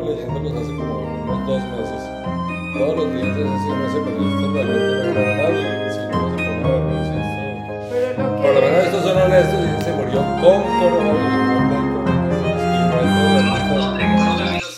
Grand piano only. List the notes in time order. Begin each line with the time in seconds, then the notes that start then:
Already playing: A#1 A#3
0.02 F4
0.15 A#4
0.28 D#2
0.79 A#3 D#4 G4
1.28 C2
1.78 C4 D#4 G4
2.26 F2
2.75 C4 D#4 G#4
3.22 G2
3.70 A#3 D#4 A#4
4.19 G2
4.68 A#3 D#4 A#4
5.16 G#2
5.64 C4 D#4 G#4
6.14 F2 C4 F4 G#4
6.63 D#2 D#4 G4 A#4
7.15 G#2
7.68 D#4 G#4 C5
8.18 G#2
8.31 D#4
8.43 G#4
8.55 G4
8.68 G#4
8.79 G4
8.92 G#4
9.04 D#4
9.16 D#2
9.27 D#4
9.40 A#4
9.52 G#4
9.65 G#2
9.77 D#4
9.90 G#4
10.02 G4
10.13 C#2
10.26 F4
10.38 G#4
10.51 G4
10.63 G#4
10.75 G4
10.87 G#4
10.98 F4
11.11 G#2
11.22 F#4
11.34 G#4
11.47 F#4
11.59 C#2
11.71 F4
11.83 G#4
11.95 G4
12.06 F2
12.18 F4
12.30 G#4
12.42 G4
12.55 G#4
12.67 G4
12.80 G#4
12.92 F4
13.04 G2
13.15 F4
13.26 G4
13.38 F4
13.51 C2
13.64 D#4
13.76 G4
13.88 F4
14.00 F2
14.13 C4
14.26 F4
14.37 D#4
14.51 F4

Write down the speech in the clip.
leyéndolos hace como unos dos meses, todos los días es eso y uno dice, pero esto realmente no se muere nadie, es decir, uno se pone a verlo y dice, esto... Pero lo que Por lo menos es- estos son honestos y dicen se murió con coronavirus, no de coronavirus. Y muestra la No, lista no de coronavirus, Sí.